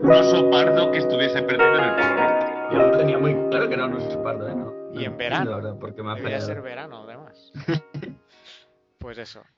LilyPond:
<<
  \new Staff \with { instrumentName = "Synth keys" } { \time 4/4 \key dis \minor \tempo 4 = 78 <cis cis' fis' b' dis''>2.~ <cis cis' fis' b' dis''>8 <dis cis' eis' g' dis''>8~ | <dis cis' eis' g' dis''>2.~ <dis cis' eis' g' dis''>8 r8 | <fis cis' gis' ais' dis''>1 | }
  \new Staff \with { instrumentName = "Nylon-string guitar" } { \time 4/4 \key dis \minor r2 <fis' ais'>16 <eis' gis'>16 <cis' eis'>16 <b dis'>8. r8 | r1 | r2 <fis' ais'>16 <eis' gis'>8 <dis' fis'>4~ <dis' fis'>16 | }
  \new Staff \with { instrumentName = "Analog synth bass" } { \clef bass \time 4/4 \key dis \minor cis,8 r16 cis,16 b,,8 r16 gis,,8. ais,,16 ais,,16 r8 dis,8~ | dis,8 r16 cis,16 dis,8 r16 eis,16 r16 dis,16 dis,8 r16 cis,16 eis,,8 | fis,,8 r16 cis,16 cis,8 r16 ais,,8. r16 fis,,16 r8 eis,,8 | }
>>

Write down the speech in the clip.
un oso pardo que estuviese perdido en el polo norte. pero- Yo lo tenía muy claro que era un oso pardo, ¿eh? No, Y no en verano. ahora por qué me ha Debería fallado. ser verano, además. Pues eso.